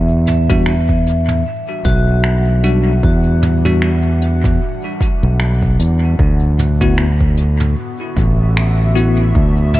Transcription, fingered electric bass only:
Already playing: E2
1.85 B1
3.03 E2
5.23 B1
5.80 E2
6.19 D2
8.17 A1
9.35 D2

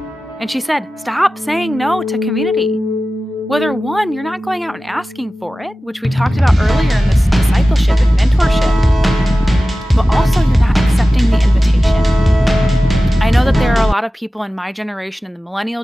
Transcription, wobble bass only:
6.48 A1
6.69 E1
7.33 A1
7.97 A1
8.40 E1
9.05 E1
9.47 A1
9.90 A1
10.12 E1
10.76 A1
11.40 A1
11.83 E1
12.48 E1
12.90 E1
13.33 A1
13.55 E1

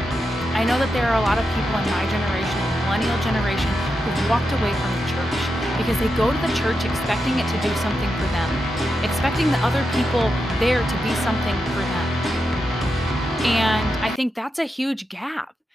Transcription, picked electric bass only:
0.11 B1
0.41 E2
0.70 E1
0.98 B1
1.26 E1
1.55 D2
1.83 E1
2.43 B1
2.71 E2
2.98 E1
3.29 B1
3.58 E1
3.87 D2
4.14 E1
4.73 B1
5.02 E2
5.31 E1
5.59 B1
5.89 E1
6.18 D2
6.45 E1
7.04 B1
7.33 E2
7.63 E1
7.91 B1
8.20 E1
8.49 D2
8.75 E1
9.35 B1
9.63 E2
9.92 E1
10.21 B1
10.51 E1
10.79 D2
11.08 E1
11.66 B1
11.95 E2
12.25 E1
12.53 B1
12.82 E1
13.10 D2
13.38 E1

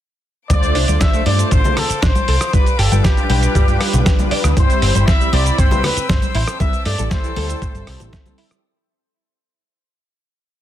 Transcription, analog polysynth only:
0.49 A3 D4 F4 C5
0.88 A3 D4 F4 C5
1.26 A3 D4 F4 C5
1.64 A3 D4 F4 C5
2.53 G3 D4 F4 D5
2.91 G3 D4 F4 B4
3.29 G3 D4 F4 B4
4.56 G3 C4 E4 C5
4.94 G3 C4 E4 B5
5.32 G3 C4 E4 B5
5.71 G3 C4 E4 B4
6.59 G3 C4 E4 B4
6.98 G3 C4 E4 A4
7.35 G3 C4 E4 A4

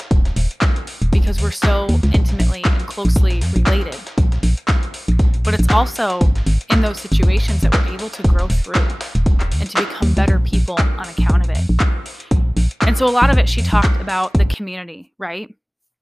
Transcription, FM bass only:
0.11 D#1
0.36 D#1
1.02 D#1
1.38 D#2
1.89 D#2
2.03 C#2
2.14 A#1
2.40 A#1
3.05 A#1
3.41 F2
3.56 A#1
4.18 A#1
4.43 A#1
5.08 A#1
5.45 F2
5.59 A#1
6.21 G#1
6.46 G#1
7.12 G#1
7.48 D#2
7.63 G#1
8.24 D#1
8.50 D#1
9.15 D#1
9.52 D#2
10.02 D#2
10.17 C#2
10.28 A#1
10.53 A#1
11.18 A#1
11.55 F2
11.69 A#1
12.31 A#1
12.57 A#1
13.22 A#1
13.58 F2
13.73 A#1
14.35 G#1

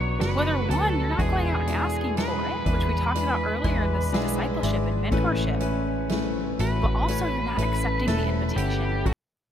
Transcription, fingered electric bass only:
Already playing: B1
0.21 F#1
0.70 D2
1.19 E2
2.66 E2
3.65 E2
4.14 B1
4.63 G#1
5.12 A1
6.59 A1
7.58 A1
8.07 E1
8.56 G1
9.06 A1

